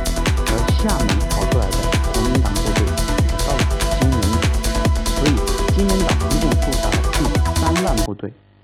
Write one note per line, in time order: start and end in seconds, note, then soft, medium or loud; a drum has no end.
0.00 8.06 E3 medium
0.00 1.54 B3 medium
0.00 8.06 E4 medium
0.00 8.06 B4 medium
0.00 8.06 B5 medium
0.06 0.12 E1 loud
0.06 0.13 E3 medium
0.06 open hi-hat loud
0.06 shaker loud
0.16 0.23 E1 loud
0.16 0.23 E3 medium
0.16 0.20 E4 medium
0.16 closed hi-hat medium
0.16 shaker soft
0.26 0.29 F#4 loud
0.26 0.34 F#4 medium
0.26 kick loud
0.26 clap loud
0.26 closed hi-hat medium
0.26 shaker medium
0.37 0.44 G1 medium
0.37 0.44 E3 medium
0.37 0.39 G4 loud
0.37 closed hi-hat medium
0.37 shaker soft
0.47 0.54 G1 loud
0.47 0.53 E4 medium
0.47 0.55 F#4 medium
0.47 clap medium
0.47 open hi-hat loud
0.47 shaker medium
0.58 0.64 G1 medium
0.58 0.65 E3 medium
0.58 0.62 D4 medium
0.58 closed hi-hat medium
0.58 shaker soft
0.68 0.75 E4 medium
0.68 0.71 F#5 loud
0.68 kick loud
0.68 closed hi-hat medium
0.68 shaker medium
0.79 0.85 G1 medium
0.79 0.86 E3 medium
0.79 0.83 E4 loud
0.79 closed hi-hat medium
0.79 shaker soft
0.89 0.96 G1 loud
0.89 0.93 D4 medium
0.89 open hi-hat loud
0.89 shaker loud
1.00 1.06 G1 medium
1.00 1.07 E3 medium
1.00 1.04 E5 medium
1.00 closed hi-hat medium
1.00 shaker soft
1.10 1.17 E3 medium
1.10 1.14 E4 loud
1.10 kick loud
1.10 clap loud
1.10 closed hi-hat medium
1.10 shaker medium
1.20 1.27 F#1 medium
1.20 closed hi-hat medium
1.20 shaker soft
1.31 1.37 F#1 loud
1.31 1.38 E3 medium
1.31 1.35 B4 medium
1.31 open hi-hat loud
1.31 shaker medium
1.41 1.48 F#1 medium
1.41 1.48 E3 medium
1.41 1.45 F#4 medium
1.41 closed hi-hat medium
1.41 shaker soft
1.52 8.06 A3 medium
1.52 1.59 D4 loud
1.52 1.56 E4 medium
1.52 kick loud
1.52 closed hi-hat medium
1.52 ride medium
1.52 shaker soft
1.62 1.69 E1 medium
1.62 1.69 E3 medium
1.62 1.66 B4 medium
1.62 closed hi-hat medium
1.72 1.79 E1 loud
1.72 1.80 E3 medium
1.72 1.75 E4 loud
1.72 open hi-hat loud
1.72 ride medium
1.72 shaker medium
1.83 1.89 E1 loud
1.83 1.90 E3 medium
1.83 1.85 E4 medium
1.83 closed hi-hat medium
1.83 shaker soft
1.93 1.96 E4 loud
1.93 2.00 F#4 medium
1.93 kick loud
1.93 clap loud
1.93 closed hi-hat medium
1.93 shaker medium
2.04 2.10 E1 medium
2.04 2.11 E3 medium
2.04 2.06 G4 loud
2.04 closed hi-hat medium
2.04 shaker soft
2.14 2.21 E1 loud
2.14 2.21 F#4 loud
2.14 2.20 F#4 loud
2.14 open hi-hat loud
2.14 ride medium
2.14 shaker medium
2.25 2.31 E1 medium
2.25 2.32 E3 medium
2.25 2.30 E4 medium
2.25 closed hi-hat medium
2.25 shaker soft
2.35 2.42 E3 medium
2.35 kick loud
2.35 closed hi-hat medium
2.35 ride medium
2.35 shaker soft
2.45 2.52 E1 medium
2.45 2.53 D4 loud
2.45 2.49 E5 loud
2.45 closed hi-hat medium
2.45 shaker soft
2.56 2.62 E1 loud
2.56 2.63 E3 medium
2.56 2.58 E4 loud
2.56 open hi-hat loud
2.56 ride medium
2.56 shaker medium
2.66 2.73 E1 medium
2.66 2.73 E3 medium
2.66 2.70 E4 medium
2.66 closed hi-hat medium
2.66 shaker soft
2.77 2.81 F#4 loud
2.77 kick loud
2.77 clap loud
2.77 closed hi-hat medium
2.77 shaker soft
2.87 2.94 E2 medium
2.87 2.94 E3 medium
2.87 2.89 G4 loud
2.87 closed hi-hat medium
2.87 shaker soft
2.98 3.04 E1 loud
2.98 3.05 E3 medium
2.98 3.03 E4 medium
2.98 open hi-hat loud
2.98 ride medium
2.98 shaker loud
3.08 3.14 E1 medium
3.08 3.15 D4 medium
3.08 closed hi-hat medium
3.08 shaker soft
3.18 3.25 E3 medium
3.18 kick loud
3.18 closed hi-hat medium
3.18 ride medium
3.18 shaker medium
3.29 3.35 E1 medium
3.29 3.36 E4 medium
3.29 3.33 E5 loud
3.29 closed hi-hat medium
3.39 3.46 E1 loud
3.39 3.46 E3 medium
3.39 open hi-hat loud
3.39 ride medium
3.39 shaker medium
3.50 3.56 E1 loud
3.50 3.57 E3 medium
3.50 3.54 E4 medium
3.50 closed hi-hat medium
3.50 shaker soft
3.60 3.67 E4 medium
3.60 3.62 F#4 loud
3.60 kick loud
3.60 clap loud
3.60 closed hi-hat medium
3.60 shaker medium
3.70 3.77 G1 medium
3.70 3.78 E3 medium
3.70 3.73 G4 loud
3.70 closed hi-hat medium
3.70 shaker soft
3.81 3.87 G1 loud
3.81 3.87 E4 medium
3.81 3.88 E4 medium
3.81 clap medium
3.81 open hi-hat loud
3.81 ride medium
3.81 shaker medium
3.91 3.98 G1 medium
3.91 3.98 E3 medium
3.91 3.95 D4 medium
3.91 closed hi-hat medium
3.91 shaker soft
4.02 4.09 D4 medium
4.02 4.04 F#5 loud
4.02 kick loud
4.02 closed hi-hat medium
4.02 ride medium
4.02 shaker medium
4.12 4.19 E2 medium
4.12 4.19 E3 medium
4.12 4.16 E4 loud
4.12 closed hi-hat medium
4.12 shaker soft
4.23 4.29 E2 loud
4.23 4.28 E4 medium
4.23 open hi-hat loud
4.23 ride medium
4.23 shaker medium
4.33 4.39 E2 medium
4.33 4.40 E3 medium
4.33 4.35 E4 loud
4.33 closed hi-hat medium
4.33 shaker soft
4.43 4.50 E3 medium
4.43 4.46 F#4 loud
4.43 kick loud
4.43 clap loud
4.43 closed hi-hat medium
4.43 shaker medium
4.53 4.60 G1 medium
4.53 closed hi-hat medium
4.53 shaker soft
4.64 4.71 G1 loud
4.64 4.71 E3 medium
4.64 4.68 E4 medium
4.64 open hi-hat loud
4.64 ride medium
4.64 shaker medium
4.75 4.81 G1 medium
4.75 4.82 E3 medium
4.75 4.78 D4 medium
4.75 closed hi-hat medium
4.75 shaker soft
4.85 4.89 E4 medium
4.85 4.92 E4 loud
4.85 kick loud
4.85 closed hi-hat medium
4.85 ride medium
4.85 shaker soft
4.95 5.02 E1 medium
4.95 5.03 E3 medium
4.95 4.99 B4 medium
4.95 closed hi-hat medium
5.06 5.12 E1 loud
5.06 5.13 E3 medium
5.06 5.08 E4 loud
5.06 open hi-hat loud
5.06 ride medium
5.06 shaker medium
5.16 5.23 E1 medium
5.16 5.23 E3 medium
5.16 5.19 E4 medium
5.16 closed hi-hat medium
5.16 shaker soft
5.26 5.29 E4 loud
5.26 5.34 G4 medium
5.26 kick loud
5.26 clap loud
5.26 closed hi-hat medium
5.26 shaker medium
5.37 5.44 E1 medium
5.37 5.44 E3 medium
5.37 5.39 G4 loud
5.37 closed hi-hat medium
5.37 shaker soft
5.47 5.54 E1 loud
5.47 5.53 F#4 loud
5.47 5.55 G4 loud
5.47 open hi-hat loud
5.47 ride medium
5.47 shaker medium
5.58 5.64 E1 medium
5.58 5.65 E3 medium
5.58 5.64 E4 medium
5.58 closed hi-hat medium
5.58 shaker soft
5.68 5.75 E3 medium
5.68 kick loud
5.68 closed hi-hat medium
5.68 ride medium
5.68 shaker soft
5.79 5.85 E1 medium
5.79 5.86 E4 medium
5.79 5.83 E5 loud
5.79 closed hi-hat medium
5.79 shaker soft
5.89 5.96 E1 loud
5.89 5.96 E3 medium
5.89 5.92 E4 loud
5.89 open hi-hat loud
5.89 ride medium
5.89 shaker medium
5.99 6.06 E1 medium
5.99 6.07 E3 medium
5.99 6.04 E4 medium
5.99 closed hi-hat medium
5.99 shaker soft
6.10 6.14 F#4 loud
6.10 kick loud
6.10 clap loud
6.10 closed hi-hat medium
6.10 shaker medium
6.20 6.27 E2 medium
6.20 6.28 E3 medium
6.20 6.23 G4 loud
6.20 closed hi-hat medium
6.20 shaker soft
6.31 6.37 E1 loud
6.31 6.38 E3 medium
6.31 6.37 E4 medium
6.31 open hi-hat loud
6.31 ride medium
6.31 shaker medium
6.41 6.48 E1 medium
6.41 6.48 E4 medium
6.41 closed hi-hat medium
6.41 shaker soft
6.51 kick loud
6.51 closed hi-hat medium
6.51 ride medium
6.51 shaker medium
6.62 6.69 E1 medium
6.62 6.69 F#4 loud
6.62 6.66 E5 loud
6.62 closed hi-hat medium
6.62 shaker soft
6.72 6.79 E1 loud
6.72 6.80 E3 medium
6.72 open hi-hat loud
6.72 ride medium
6.72 shaker medium
6.83 6.89 E1 loud
6.83 6.90 E3 medium
6.83 6.87 E4 medium
6.83 closed hi-hat medium
6.83 shaker soft
6.93 7.00 F#4 medium
6.93 6.96 F#4 loud
6.93 kick loud
6.93 clap loud
6.93 closed hi-hat medium
6.93 shaker soft
7.04 7.10 G1 medium
7.04 7.11 E3 medium
7.04 7.06 G4 loud
7.04 closed hi-hat medium
7.04 shaker soft
7.14 7.21 G1 loud
7.14 7.20 E4 medium
7.14 7.21 F#4 loud
7.14 clap medium
7.14 open hi-hat loud
7.14 ride medium
7.14 shaker medium
7.24 7.31 G1 medium
7.24 7.32 E3 medium
7.24 7.29 D4 medium
7.24 closed hi-hat medium
7.24 shaker soft
7.35 7.42 E4 medium
7.35 7.37 F#5 loud
7.35 kick loud
7.35 closed hi-hat medium
7.35 ride medium
7.35 shaker medium
7.45 7.52 E2 medium
7.45 7.53 E3 medium
7.45 7.49 E4 loud
7.45 closed hi-hat medium
7.45 shaker soft
7.56 7.62 E2 loud
7.56 7.62 E4 medium
7.56 open hi-hat loud
7.56 ride medium
7.56 shaker medium
7.66 7.73 E2 medium
7.66 7.73 E3 medium
7.66 7.69 E4 loud
7.66 closed hi-hat medium
7.66 shaker soft
7.77 7.84 E3 medium
7.77 7.79 F#4 loud
7.77 clap loud
7.77 closed hi-hat medium
7.77 ride medium
7.77 shaker medium
7.87 7.94 E1 medium
7.87 closed hi-hat medium
7.87 shaker soft
7.97 8.04 E1 loud
7.97 8.05 E3 medium
7.97 8.01 E4 medium
7.97 open hi-hat loud
7.97 ride medium
7.97 shaker medium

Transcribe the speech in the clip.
而厦门逃出来的国民党部队也到了金门岛，所以金门岛一共驻扎了近三万部队，